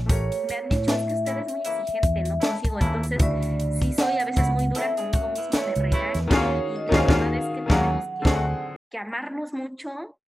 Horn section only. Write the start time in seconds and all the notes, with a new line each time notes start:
1.25 C#3 E3 A#3 E4
1.64 C#3 E3 A#3 E4
2.40 C#3 E3 A#3 E4
2.79 C#3 E3 A#3 E4
4.35 C#3 E3 A3 E4
4.75 C#3 E3 A3 E4
5.52 C#3 E3 A3 E4
5.92 C#3 E3 A3 E4
6.30 C#3 F3 A#3 F4
6.92 C#3 F3 A#3 F4
7.08 C#3 F3 A#3 F4
7.69 C#3 F3 A#3
8.24 C3 F#3 A3 F#4